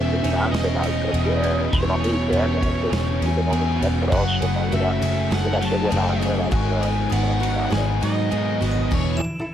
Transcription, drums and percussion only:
0.24 ride
0.54 snare, ride
0.83 ride
1.14 ride
1.43 ride
1.73 kick, ride
2.04 ride
2.33 ride
2.63 kick, ride
2.93 snare, ride
3.22 ride
3.53 ride
3.82 ride
4.12 kick, crash
4.42 ride
4.72 ride
5.02 ride
5.32 snare, ride
5.62 ride
5.92 ride
6.22 ride
6.52 kick, ride
6.83 ride
7.12 ride
7.43 ride
7.72 snare, ride
8.03 ride
8.32 ride
8.62 snare, ride
8.92 kick, crash

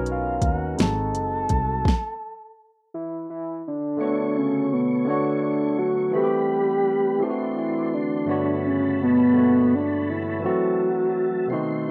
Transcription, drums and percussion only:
0.06 closed hi-hat
0.42 kick, closed hi-hat
0.79 snare, closed hi-hat
1.15 closed hi-hat
1.49 kick, closed hi-hat
1.85 kick, snare

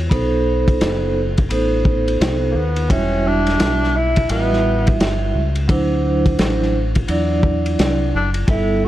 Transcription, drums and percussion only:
0.11 kick, ride
0.68 kick, ride
0.81 snare, hi-hat pedal, ride
1.38 kick, ride
1.51 ride
1.85 kick
2.08 ride
2.21 snare, hi-hat pedal, ride
2.76 ride
2.90 kick, ride
3.47 snare, ride
3.60 snare, hi-hat pedal, ride
3.84 snare
4.16 kick, ride
4.29 ride
4.53 snare
4.87 kick, ride
5.00 snare, hi-hat pedal, ride
5.55 ride
5.69 kick, ride
6.26 kick, ride
6.39 snare, hi-hat pedal, ride
6.62 snare
6.95 kick, ride
7.08 ride
7.43 kick
7.66 ride
7.79 snare, hi-hat pedal, ride
8.34 ride
8.48 kick, ride

